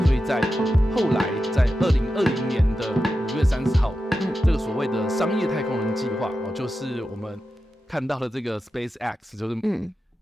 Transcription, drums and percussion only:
0.05 kick loud
0.05 shaker medium
0.43 cross-stick loud
0.52 shaker medium
0.66 shaker soft
0.74 kick loud
0.97 shaker medium
1.11 low bongo medium
1.20 cross-stick loud
1.43 shaker medium
1.58 kick loud
1.67 shaker soft
1.80 low bongo soft
1.89 kick loud
1.89 shaker medium
2.26 cross-stick loud
2.26 low bongo medium
2.36 shaker medium
2.50 shaker soft
2.59 kick loud
2.82 shaker soft
2.96 low bongo medium
3.05 cross-stick medium
3.28 shaker medium
3.42 kick loud
3.51 shaker soft
3.66 low bongo soft
3.74 kick loud
3.74 shaker soft
4.12 cross-stick loud
4.21 shaker soft
4.35 shaker soft
4.43 kick loud

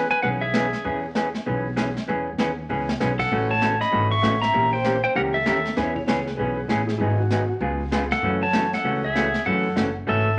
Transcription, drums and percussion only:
0.23 brush sweep medium
0.54 snare medium
0.54 hi-hat pedal medium
0.73 snare soft
0.84 brush sweep soft
1.15 snare medium
1.15 hi-hat pedal medium
1.34 snare soft
1.46 brush sweep medium
1.77 snare medium
1.77 hi-hat pedal soft
1.97 snare soft
2.08 brush sweep soft
2.38 snare medium
2.38 hi-hat pedal medium
2.89 snare medium
3.00 snare medium
3.00 hi-hat pedal medium
3.19 kick medium
3.19 crash medium
3.31 brush sweep medium
3.62 snare medium
3.62 hi-hat pedal medium
3.81 snare soft
3.93 brush sweep medium
4.23 snare medium
4.23 hi-hat pedal medium
4.42 snare soft
4.54 brush sweep medium
4.84 snare medium
4.84 hi-hat pedal medium
5.16 brush sweep soft
5.46 snare medium
5.46 hi-hat pedal medium
5.65 snare soft
5.77 brush sweep soft
5.77 snare soft
5.96 kick medium
6.08 snare medium
6.08 hi-hat pedal medium
6.27 snare soft
6.38 brush sweep soft
6.69 snare medium
6.69 hi-hat pedal soft
6.89 snare soft
7.00 brush sweep medium
7.31 snare medium
7.31 hi-hat pedal medium
7.61 brush sweep medium
7.92 snare medium
7.92 hi-hat pedal medium
8.11 snare soft
8.22 brush sweep medium
8.53 snare medium
8.53 hi-hat pedal medium
8.73 snare soft
8.85 brush sweep soft
9.16 snare medium
9.16 hi-hat pedal medium
9.34 snare soft
9.46 brush sweep soft
9.77 snare medium
9.77 hi-hat pedal medium
10.07 brush sweep medium

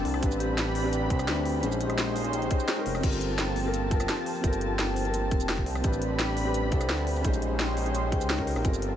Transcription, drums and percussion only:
0.05 open hi-hat medium
0.14 cross-stick medium
0.23 kick loud
0.23 closed hi-hat loud
0.23 shaker medium
0.31 shaker medium
0.40 closed hi-hat medium
0.40 shaker soft
0.58 snare loud
0.58 closed hi-hat loud
0.58 shaker medium
0.75 open hi-hat medium
0.93 closed hi-hat loud
0.93 shaker medium
1.10 kick loud
1.10 closed hi-hat medium
1.19 cross-stick soft
1.19 shaker medium
1.28 snare loud
1.28 closed hi-hat medium
1.28 shaker medium
1.46 open hi-hat medium
1.63 closed hi-hat loud
1.63 shaker medium
1.72 shaker medium
1.81 closed hi-hat medium
1.81 shaker soft
1.90 cross-stick medium
1.90 closed hi-hat soft
1.98 snare loud
1.98 closed hi-hat loud
1.98 shaker medium
2.16 open hi-hat medium
2.16 shaker soft
2.24 closed hi-hat soft
2.33 closed hi-hat loud
2.33 shaker medium
2.42 closed hi-hat soft
2.51 kick loud
2.51 closed hi-hat medium
2.51 shaker soft
2.60 shaker medium
2.68 snare loud
2.68 closed hi-hat loud
2.68 shaker medium
2.86 open hi-hat medium
2.95 cross-stick medium
2.95 shaker soft
3.03 kick loud
3.03 closed hi-hat loud
3.03 crash loud
3.03 shaker soft
3.12 shaker medium
3.21 closed hi-hat medium
3.38 snare loud
3.38 closed hi-hat loud
3.38 shaker soft
3.56 open hi-hat medium
3.56 shaker soft
3.74 closed hi-hat loud
3.74 shaker soft
3.91 kick loud
3.91 closed hi-hat medium
3.91 shaker soft
4.00 cross-stick medium
4.00 closed hi-hat soft
4.00 shaker medium
4.09 snare loud
4.09 closed hi-hat loud
4.09 shaker medium
4.26 open hi-hat medium
4.35 shaker soft
4.44 kick loud
4.44 closed hi-hat medium
4.44 shaker soft
4.53 closed hi-hat soft
4.53 shaker medium
4.61 closed hi-hat medium
4.79 snare loud
4.79 closed hi-hat loud
4.79 shaker soft
4.96 open hi-hat medium
4.96 shaker soft
5.05 closed hi-hat soft
5.14 closed hi-hat loud
5.14 shaker soft
5.31 kick loud
5.31 closed hi-hat medium
5.31 shaker soft
5.40 closed hi-hat soft
5.40 shaker medium
5.49 snare loud
5.49 closed hi-hat medium
5.49 shaker soft
5.58 kick medium
5.66 open hi-hat medium
5.75 cross-stick medium
5.75 shaker soft
5.84 kick loud
5.84 closed hi-hat medium
5.84 shaker soft
5.93 shaker medium
6.02 closed hi-hat medium
6.19 snare loud
6.19 closed hi-hat medium
6.19 shaker soft
6.37 open hi-hat medium
6.37 shaker soft
6.54 closed hi-hat medium
6.54 shaker soft
6.72 kick loud
6.72 closed hi-hat medium
6.72 shaker soft
6.81 cross-stick soft
6.81 closed hi-hat soft
6.81 shaker medium
6.89 snare loud
6.89 closed hi-hat medium
6.89 shaker soft
7.07 open hi-hat medium
7.16 shaker soft
7.24 kick loud
7.24 closed hi-hat medium
7.24 shaker soft
7.33 closed hi-hat soft
7.33 shaker medium
7.42 closed hi-hat medium
7.60 snare loud
7.60 closed hi-hat medium
7.60 shaker soft
7.77 open hi-hat medium
7.77 shaker soft
7.86 closed hi-hat soft
7.95 closed hi-hat medium
7.95 shaker soft
8.12 kick loud
8.12 closed hi-hat medium
8.12 shaker soft
8.21 closed hi-hat soft
8.21 shaker medium
8.30 snare loud
8.30 closed hi-hat medium
8.30 shaker soft
8.39 kick medium
8.47 open hi-hat medium
8.56 cross-stick medium
8.56 shaker soft
8.65 kick loud
8.65 closed hi-hat medium
8.65 shaker soft
8.74 shaker medium
8.82 closed hi-hat medium

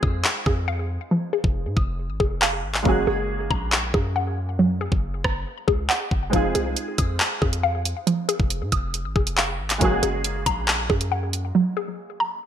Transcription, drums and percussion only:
0.03 kick medium
0.25 clap loud
0.46 kick loud
1.44 kick loud
1.77 kick medium
2.20 kick medium
2.42 clap loud
2.75 clap medium
2.85 kick loud
3.51 kick medium
3.72 clap loud
3.94 kick loud
4.92 kick loud
5.24 kick medium
5.24 cross-stick loud
5.68 kick medium
5.90 clap loud
6.11 kick loud
6.33 kick loud
6.33 closed hi-hat medium
6.55 closed hi-hat medium
6.77 closed hi-hat medium
6.98 kick medium
6.98 closed hi-hat medium
7.20 clap loud
7.42 kick loud
7.53 closed hi-hat medium
7.85 closed hi-hat medium
8.07 closed hi-hat medium
8.29 closed hi-hat medium
8.40 kick loud
8.50 closed hi-hat medium
8.72 kick medium
8.72 closed hi-hat medium
8.94 closed hi-hat medium
9.16 kick medium
9.27 closed hi-hat medium
9.38 clap loud
9.70 clap medium
9.70 closed hi-hat medium
9.81 kick loud
9.81 closed hi-hat medium
10.03 closed hi-hat medium
10.24 closed hi-hat medium
10.46 kick medium
10.46 closed hi-hat medium
10.68 clap loud
10.90 kick medium
11.01 closed hi-hat medium
11.33 closed hi-hat medium

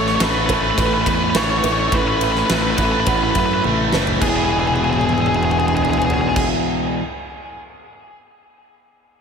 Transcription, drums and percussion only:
0.06 snare soft
0.20 snare loud
0.20 ride loud
0.49 kick medium
0.49 ride medium
0.78 kick loud
0.78 ride loud
1.06 kick loud
1.06 ride medium
1.35 snare loud
1.35 ride loud
1.64 ride medium
1.92 kick loud
1.92 ride loud
2.21 ride medium
2.35 snare soft
2.50 snare loud
2.50 ride loud
2.78 kick medium
2.78 ride medium
3.06 kick loud
3.06 ride loud
3.35 kick medium
3.35 ride medium
3.64 high tom medium
3.93 snare loud
4.07 floor tom loud
4.21 kick loud
4.21 crash loud
4.51 high tom soft
4.59 high tom medium
4.67 high tom medium
4.76 high tom medium
4.84 high tom medium
4.93 mid tom medium
5.01 mid tom medium
5.09 mid tom medium
5.18 mid tom medium
5.26 mid tom medium
5.34 mid tom medium
5.43 mid tom medium
5.51 mid tom medium
5.60 mid tom medium
5.68 mid tom medium
5.77 floor tom medium
5.85 floor tom medium
5.93 floor tom medium
6.02 floor tom loud
6.10 floor tom loud
6.36 kick loud
6.36 crash loud

